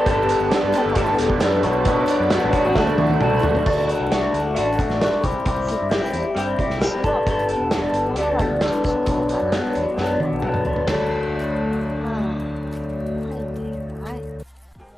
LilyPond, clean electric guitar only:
\new Staff \with { instrumentName = "Clean electric guitar" } { \time 4/4 \key d \mixolydian \tempo 4 = 133 <g b d' a'>4 <g b d' a'>8 <b d' a'>8 <g b d' a'>4 <g b d' a'>8 <fis b d' fis'>8 | <fis b d' fis'>4 <fis b d' fis'>8 <b d' fis'>8 <a d' fis'>4 <a d' fis'>8 <d' fis'>8 | <a d' fis'>8 <d' fis'>8 <a d' fis'>4 <a d' fis'>8 <d' fis'>8 <a d' fis'>8 <g c' e' g'>8 | <g c' e' g'>8 <c' e' g'>8 <g c' e' g'>4 <g c' e' g'>8 <c' e' g'>8 <g c' e' g'>8 <g b d' a'>8 |
<g b d' a'>8 <b d' a'>8 <g b d' a'>4 <g b d' a'>8 <b d' a'>8 <g b d' a'>8 <fis b d'>8 | <fis b d'>8 <b d'>8 <fis b d'>4 <fis b d'>8 <b d'>8 <fis b d'>8 <b d'>8 | <fis a d'>1~ | <fis a d'>1 | }